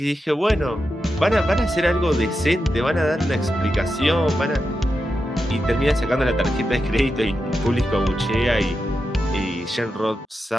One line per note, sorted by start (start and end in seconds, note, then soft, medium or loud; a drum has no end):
0.50 0.62 D2 loud
0.50 2.64 D3 medium
0.50 0.61 D3 medium
0.50 2.64 F3 medium
0.50 6.68 A3 medium
0.50 0.86 D4 medium
0.50 0.86 E4 medium
0.50 0.86 F4 medium
0.50 0.86 A4 loud
0.50 2.64 E5 medium
0.50 kick loud
0.64 0.75 F3 medium
0.77 0.89 D2 loud
0.77 0.88 A3 medium
0.91 1.74 D4 medium
0.91 1.02 E4 medium
0.91 1.74 E4 medium
0.91 1.74 F4 medium
0.91 1.74 A4 loud
1.04 1.16 D2 medium
1.04 1.15 D5 medium
1.04 snare loud
1.17 1.29 F5 medium
1.17 mid tom medium
1.31 1.43 D2 loud
1.31 1.87 E5 loud
1.31 1.42 A5 medium
1.45 1.56 D2 medium
1.45 1.56 E6 medium
1.58 1.70 D2 loud
1.58 1.69 A5 loud
1.58 kick medium
1.72 1.83 F5 medium
1.85 1.97 D2 loud
1.85 2.57 D4 medium
1.85 2.57 E4 medium
1.85 2.57 F4 medium
1.85 2.57 A4 medium
1.85 1.96 D5 medium
1.85 2.14 D5 loud
1.99 2.10 D2 loud
1.99 2.10 E4 medium
2.12 2.24 D2 medium
2.12 2.23 A3 medium
2.12 2.53 A4 medium
2.12 snare loud
2.26 2.37 F3 medium
2.39 2.51 E2 medium
2.39 2.50 D3 medium
2.53 2.64 F3 medium
2.66 2.78 F2 loud
2.66 6.68 C3 medium
2.66 2.77 F3 medium
2.66 4.80 G3 medium
2.66 3.02 C4 medium
2.66 3.02 F4 medium
2.66 4.80 F4 medium
2.66 3.02 G4 medium
2.66 3.02 A4 loud
2.66 kick loud
2.80 2.91 A3 medium
2.93 3.05 F2 loud
2.93 3.04 C4 medium
3.07 3.90 C4 medium
3.07 3.90 F4 medium
3.07 3.90 G4 medium
3.07 3.18 G4 medium
3.07 3.90 C5 loud
3.20 3.32 F2 medium
3.20 3.31 F5 medium
3.20 snare loud
3.34 3.45 A5 medium
3.34 mid tom loud
3.47 3.59 F2 medium
3.47 4.03 E5 loud
3.47 3.58 C6 medium
3.61 3.72 F2 loud
3.61 3.72 G6 medium
3.74 3.86 F2 loud
3.74 3.85 C6 loud
3.74 kick medium
3.88 3.99 A5 medium
4.01 4.13 F2 loud
4.01 4.73 C4 medium
4.01 4.73 F4 medium
4.01 4.73 G4 medium
4.01 4.73 A4 medium
4.01 4.30 D5 loud
4.01 4.12 F5 medium
4.15 4.26 F2 loud
4.15 4.26 G4 medium
4.28 4.40 F2 loud
4.28 4.39 C4 medium
4.28 4.69 A4 medium
4.28 snare loud
4.42 4.53 A3 medium
4.55 4.67 G1 medium
4.55 4.66 F3 medium
4.55 kick medium
4.69 4.80 A3 medium
4.82 4.94 A1 loud
4.82 6.70 E3 medium
4.82 4.93 E3 medium
4.82 5.18 C4 medium
4.82 6.70 E4 medium
4.82 5.18 E4 medium
4.82 5.18 A4 medium
4.82 5.18 C5 loud
4.82 kick loud
4.96 5.07 A3 medium
5.09 5.21 A1 loud
5.09 5.20 C4 medium
5.23 6.07 C4 medium
5.23 6.07 E4 medium
5.23 5.34 A4 medium
5.23 6.07 A4 medium
5.23 6.07 C5 loud
5.37 5.48 A1 loud
5.37 5.47 E5 medium
5.37 snare loud
5.50 5.61 A5 medium
5.50 mid tom loud
5.63 5.75 A1 loud
5.63 6.19 E5 loud
5.63 5.74 C6 medium
5.77 5.89 A1 loud
5.77 5.88 A6 medium
5.90 6.02 A1 loud
5.90 6.01 C6 loud
5.90 kick loud
6.04 6.15 A5 medium
6.17 6.29 A1 loud
6.17 6.72 C4 medium
6.17 6.72 E4 medium
6.17 6.72 A4 medium
6.17 6.46 C5 loud
6.17 6.72 C5 medium
6.17 6.28 E5 medium
6.31 6.43 A1 medium
6.31 6.42 A4 medium
6.44 6.56 A1 loud
6.44 6.56 C4 medium
6.44 6.85 G4 medium
6.44 snare loud
6.58 6.69 A3 medium
6.71 7.06 G1 medium
6.71 9.12 D3 medium
6.71 6.83 D3 medium
6.71 9.12 G3 medium
6.71 9.12 B3 medium
6.71 7.31 B3 medium
6.71 7.31 D4 medium
6.71 9.12 G4 loud
6.71 7.31 G4 medium
6.71 7.31 B4 medium
6.85 6.96 G3 medium
6.99 7.10 D3 loud
6.99 kick loud
7.12 7.23 G3 medium
7.26 7.37 G1 loud
7.26 7.37 B3 medium
7.39 8.23 B3 medium
7.39 8.23 D4 medium
7.39 7.50 G4 medium
7.39 8.23 G4 medium
7.39 8.23 B4 loud
7.53 7.64 G1 loud
7.53 7.64 D5 medium
7.53 snare loud
7.66 7.77 G5 medium
7.66 mid tom loud
7.80 7.91 G1 loud
7.80 8.08 D5 loud
7.80 7.91 B5 loud
7.80 kick loud
7.93 8.05 G1 loud
7.93 8.04 G6 medium
8.06 8.18 G1 loud
8.06 8.88 B4 loud
8.06 8.18 B5 loud
8.06 kick medium
8.20 8.31 G5 medium
8.20 mid tom medium
8.34 8.45 G1 loud
8.34 9.05 B3 medium
8.34 9.05 D4 medium
8.34 9.05 G4 medium
8.34 9.05 B4 medium
8.34 8.45 D5 medium
8.34 mid tom medium
8.47 8.59 G1 loud
8.47 8.58 G4 medium
8.61 8.72 G1 loud
8.61 8.72 B3 medium
8.61 snare loud
8.74 8.85 G3 medium
8.88 8.99 G1 medium
8.88 8.99 D3 medium
9.01 9.12 G3 medium
9.15 9.40 A1 loud
9.15 9.40 E3 medium
9.15 9.40 A3 medium
9.15 9.40 C4 medium
9.15 9.40 E4 medium
9.15 9.40 A4 medium
9.15 9.40 C5 medium
9.15 kick loud
9.15 open hi-hat medium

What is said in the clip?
dije, bueno, van a, van a hacer algo decente, van a dar una explicación, van a... Y termina sacando la tarjeta de crédito y el público abuchea y, y Jen Rod